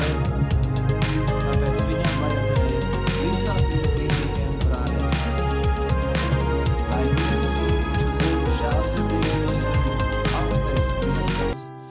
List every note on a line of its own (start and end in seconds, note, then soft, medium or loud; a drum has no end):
0.00 0.48 C#2 medium
0.00 0.10 F3 medium
0.00 0.47 C#4 medium
0.00 2.52 G#4 medium
0.00 0.47 A#4 medium
0.00 0.47 D#5 medium
0.00 0.47 F5 loud
0.12 0.19 A#3 loud
0.12 closed hi-hat soft
0.25 0.32 F3 loud
0.25 kick medium
0.25 closed hi-hat soft
0.38 0.44 C#4 medium
0.51 2.53 G#1 medium
0.51 0.63 G#3 medium
0.51 2.54 D#4 medium
0.51 2.54 C5 loud
0.51 kick loud
0.51 closed hi-hat loud
0.63 0.70 D#4 medium
0.63 closed hi-hat soft
0.76 0.87 G#3 loud
0.76 closed hi-hat medium
0.89 1.00 G#4 loud
0.89 closed hi-hat soft
1.02 1.13 G#3 medium
1.02 snare loud
1.02 closed hi-hat loud
1.15 1.21 D#4 loud
1.15 closed hi-hat soft
1.27 1.34 G#3 loud
1.27 1.80 G#4 loud
1.27 1.75 G#5 loud
1.27 closed hi-hat medium
1.40 1.47 G#4 medium
1.40 closed hi-hat soft
1.53 1.66 G#3 medium
1.53 kick loud
1.53 closed hi-hat medium
1.66 closed hi-hat soft
1.79 1.90 G#3 loud
1.79 2.29 C5 loud
1.79 2.27 C6 loud
1.79 kick medium
1.79 closed hi-hat medium
1.92 2.03 G#4 loud
1.92 closed hi-hat soft
2.05 2.16 G#3 medium
2.05 snare loud
2.05 closed hi-hat loud
2.17 2.24 D#4 loud
2.17 closed hi-hat soft
2.30 2.37 G#3 loud
2.30 2.57 C5 loud
2.30 2.54 C6 loud
2.30 closed hi-hat soft
2.43 2.50 G#4 medium
2.56 4.58 F#1 medium
2.56 2.68 F#3 medium
2.56 8.67 C#4 medium
2.56 4.59 F#4 medium
2.56 4.35 A#4 loud
2.56 4.59 A#4 loud
2.56 4.31 A#5 loud
2.56 kick loud
2.56 closed hi-hat loud
2.69 2.75 C#4 medium
2.69 closed hi-hat soft
2.81 2.92 F#3 loud
2.81 closed hi-hat medium
2.94 3.05 F#4 loud
2.94 closed hi-hat soft
3.07 3.18 F#3 medium
3.07 snare loud
3.07 closed hi-hat medium
3.20 3.26 C#4 loud
3.20 closed hi-hat soft
3.33 3.39 F#3 loud
3.33 closed hi-hat medium
3.46 3.52 F#4 medium
3.46 closed hi-hat soft
3.58 3.71 F#3 medium
3.58 kick loud
3.58 closed hi-hat medium
3.71 3.78 C#4 medium
3.71 closed hi-hat soft
3.84 3.95 F#3 loud
3.84 kick loud
3.84 closed hi-hat medium
3.97 4.08 F#4 loud
3.97 closed hi-hat soft
4.10 4.21 F#3 medium
4.10 snare loud
4.10 closed hi-hat medium
4.22 4.29 C#4 loud
4.22 closed hi-hat soft
4.35 4.42 F#3 loud
4.35 kick medium
4.35 closed hi-hat soft
4.48 4.55 F#4 medium
4.61 8.69 C#2 medium
4.61 4.73 F3 medium
4.61 10.73 G#4 medium
4.61 8.67 A#4 medium
4.61 6.64 D#5 medium
4.61 8.67 F5 loud
4.61 kick loud
4.61 closed hi-hat medium
4.74 4.80 A#3 medium
4.74 closed hi-hat soft
4.87 4.98 F3 loud
4.87 closed hi-hat medium
4.99 5.10 C#4 loud
4.99 closed hi-hat soft
5.12 5.23 F3 medium
5.12 snare loud
5.12 closed hi-hat medium
5.25 5.32 A#3 loud
5.25 closed hi-hat soft
5.38 5.45 F3 loud
5.38 5.91 G#4 loud
5.38 5.86 G#5 loud
5.38 closed hi-hat medium
5.51 5.57 C#4 medium
5.51 closed hi-hat soft
5.64 5.76 F3 medium
5.64 kick loud
5.64 closed hi-hat medium
5.76 5.83 A#3 medium
5.76 closed hi-hat soft
5.89 6.00 F3 loud
5.89 6.42 C5 loud
5.89 6.37 C6 loud
5.89 kick medium
5.89 closed hi-hat medium
6.02 6.13 C#4 loud
6.02 closed hi-hat soft
6.15 6.26 F3 medium
6.15 snare loud
6.15 closed hi-hat medium
6.28 6.34 A#3 loud
6.28 closed hi-hat soft
6.41 6.47 F3 loud
6.41 6.68 A#4 loud
6.41 6.64 A#5 loud
6.41 closed hi-hat soft
6.53 6.60 C#4 medium
6.66 6.78 F3 medium
6.66 8.47 G#4 loud
6.66 8.69 C#5 medium
6.66 8.42 G#5 loud
6.66 kick loud
6.66 closed hi-hat medium
6.79 6.86 A#3 medium
6.79 closed hi-hat soft
6.92 7.03 F3 loud
6.92 closed hi-hat medium
7.05 7.16 C#4 loud
7.05 closed hi-hat soft
7.17 7.28 F3 medium
7.17 snare loud
7.17 closed hi-hat medium
7.30 7.37 A#3 loud
7.30 closed hi-hat soft
7.43 7.50 F3 loud
7.43 closed hi-hat medium
7.56 7.62 C#4 medium
7.56 closed hi-hat soft
7.69 7.81 F3 medium
7.69 kick loud
7.69 closed hi-hat medium
7.82 7.88 A#3 medium
7.82 closed hi-hat soft
7.94 8.05 F3 loud
7.94 kick loud
7.94 closed hi-hat medium
8.07 8.18 C#4 loud
8.07 closed hi-hat soft
8.20 8.31 F3 medium
8.20 snare loud
8.20 closed hi-hat medium
8.33 8.39 A#3 loud
8.33 closed hi-hat soft
8.46 8.52 F3 loud
8.46 8.73 A#4 loud
8.46 8.70 A#5 loud
8.46 kick medium
8.46 closed hi-hat soft
8.59 8.65 C#4 medium
8.71 10.74 G#1 medium
8.71 8.84 G#3 medium
8.71 10.74 C4 medium
8.71 10.74 D#4 medium
8.71 8.99 C5 loud
8.71 8.95 C6 loud
8.71 kick loud
8.71 closed hi-hat medium
8.84 8.91 D#4 medium
8.84 closed hi-hat soft
8.97 9.08 G#3 loud
8.97 9.24 G#4 loud
8.97 9.21 G#5 medium
8.97 closed hi-hat medium
9.10 9.21 G#4 loud
9.10 closed hi-hat soft
9.22 9.33 G#3 medium
9.22 9.48 A#4 loud
9.22 9.46 A#5 loud
9.22 snare loud
9.22 closed hi-hat medium
9.35 9.42 D#4 loud
9.35 closed hi-hat soft
9.48 9.55 G#3 loud
9.48 9.96 C5 loud
9.48 9.96 C6 loud
9.48 closed hi-hat medium
9.61 9.68 G#4 medium
9.61 closed hi-hat soft
9.74 9.86 G#3 medium
9.74 kick loud
9.74 closed hi-hat medium
9.87 9.93 D#4 medium
9.87 closed hi-hat soft
10.00 10.10 G#3 loud
10.00 10.23 C5 loud
10.00 10.23 C6 loud
10.00 kick medium
10.00 closed hi-hat medium
10.12 10.23 G#4 loud
10.12 closed hi-hat soft
10.25 10.36 G#3 medium
10.25 10.52 G#4 medium
10.25 10.49 G#5 medium
10.25 snare loud
10.25 closed hi-hat medium
10.38 10.44 D#4 loud
10.38 closed hi-hat soft
10.51 10.57 G#3 loud
10.51 10.76 C5 loud
10.51 10.75 C6 loud
10.51 closed hi-hat soft
10.64 10.70 G#4 medium
10.76 11.53 F#1 medium
10.76 10.89 F#3 medium
10.76 11.53 A#3 medium
10.76 11.53 C#4 medium
10.76 11.53 F#4 medium
10.76 11.03 C5 loud
10.76 11.00 C6 loud
10.76 kick loud
10.76 closed hi-hat loud
10.89 10.96 C#4 medium
10.89 closed hi-hat soft
11.02 11.13 F#3 loud
11.02 11.27 A#4 loud
11.02 11.26 A#5 loud
11.02 closed hi-hat medium
11.15 11.26 F#4 loud
11.15 closed hi-hat soft
11.27 11.39 F#3 medium
11.27 11.51 A#4 loud
11.27 11.51 A#5 loud
11.27 snare loud
11.27 closed hi-hat loud
11.40 11.47 C#4 loud
11.40 closed hi-hat soft